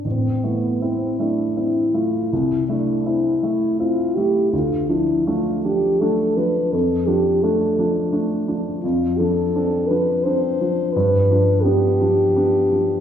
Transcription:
X:1
M:3/4
L:1/8
Q:1/4=84
K:Am
V:1 name="French horn"
C B, C D E F | E D E2 F G | F E F G A B | A G A2 z2 |
[K:Ddor] F A2 B c2 | B2 G4 |]
V:2 name="Grand piano"
A,,, [A,E] [CE] [A,E] [CE] [A,E] | C,, [A,E] [CE] [A,E] [CE] [A,E] | D,, [F,D] [A,D] [F,D] [A,D] [F,D] | F,, [F,D] [A,D] [F,D] [A,D] [F,D] |
[K:Ddor] F,, [F,D] [CD] [F,D] [CD] [F,D] | G,, [F,D] [B,D] [F,D] [B,D] [F,D] |]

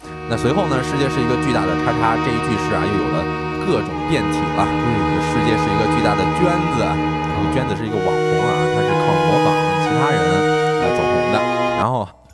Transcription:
X:1
M:4/4
L:1/8
Q:1/4=61
K:Ebm
V:1 name="Violin"
B8 | c8 | g2 a2 g2 e2 |]
V:2 name="Violin"
G8 | A8 | B c3 B2 A2 |]
V:3 name="Viola"
E8 | E8 | G2 F E3 G F |]
V:4 name="Cello" clef=bass
E,,8 | E,,8 | E,6 C,2 |]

